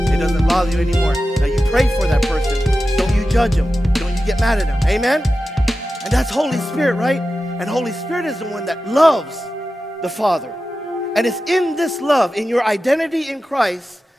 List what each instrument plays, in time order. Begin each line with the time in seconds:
Already playing: harp F3 G#3 C4, ambient pad C5, violin section G5
0.07 808-style bass F1, vibraphone F4, kick, closed hi-hat
0.28 vibraphone E4, closed hi-hat
0.39 808-style bass F1, kick
0.50 snare, closed hi-hat
0.72 808-style bass C2, vibraphone F4, closed hi-hat
0.82 808-style bass F1
0.93 808-style bass G#1, vibraphone G4, violin section F5, closed hi-hat
1.15 violin section A#5, closed hi-hat
1.36 808-style bass F1, vibraphone G#4, kick, closed hi-hat
1.58 808-style bass F1, violin section G#5, kick, closed hi-hat
1.69 vibraphone A#4
1.79 808-style bass F1, vibraphone C5, kick, closed hi-hat
2.01 808-style bass G#1, vibraphone A#4, closed hi-hat
2.12 808-style bass F1, kick
2.23 violin section G5, snare, closed hi-hat
2.44 vibraphone G#4, violin section F5, closed hi-hat
2.50 closed hi-hat
2.55 closed hi-hat
2.61 closed hi-hat
2.66 808-style bass F1, vibraphone G4, violin section G5, kick, closed hi-hat
2.73 closed hi-hat
2.80 closed hi-hat
2.87 violin section G#5, open hi-hat
2.98 snare
3.05 harp F3 G#3
3.09 808-style bass F1, harp C4 G4, ambient pad F5 G5, kick, closed hi-hat
3.31 808-style bass F1, kick, closed hi-hat
3.52 808-style bass F1, kick, closed hi-hat
3.74 closed hi-hat
3.85 808-style bass F1, kick
3.95 snare, closed hi-hat
4.17 closed hi-hat
4.38 808-style bass F1, closed hi-hat
4.60 closed hi-hat
4.71 808-style bass G#1
4.82 kick, closed hi-hat
5.03 closed hi-hat
5.25 kick, closed hi-hat
5.46 closed hi-hat
5.57 kick
5.68 snare, closed hi-hat
5.90 closed hi-hat
5.95 closed hi-hat
6.00 closed hi-hat
6.06 closed hi-hat
6.11 kick, closed hi-hat
6.33 closed hi-hat
6.50 harp F3 G#3
6.54 harp C4 G4, ambient pad G4
10.00 ambient pad F4 G#4 G5